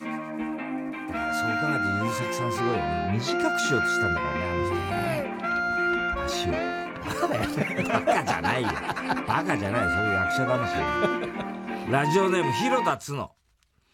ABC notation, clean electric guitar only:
X:1
M:4/4
L:1/8
Q:"Swing" 1/4=112
K:Bb
V:1 name="Clean electric guitar" clef=bass
[E,B,] [E,B,] [E,C] [E,C] [E,B,] [E,B,] [E,B,] [E,B,] | [B,,F,] [B,,F,] [B,,G,] [B,,G,] [B,,F,] [B,,F,] [B,,F,] [B,,F,] | [B,,F,] [B,,F,] [B,,G,] [B,,G,] [B,,F,] [B,,F,] [B,,F,] [B,,F,] | [F,,C,] [F,,C,] [F,,D,] [F,,D,] [F,,C,] [F,,C,] [F,,C,] [F,,C,] |
[F,,C,] [F,,C,] [F,,D,] [F,,D,] [F,,C,] [F,,C,] [F,,C,] [F,,C,] | [B,,F,] [B,,F,] [B,,G,] [B,,G,] [B,,F,] [B,,F,] [B,,F,] [B,,F,] |]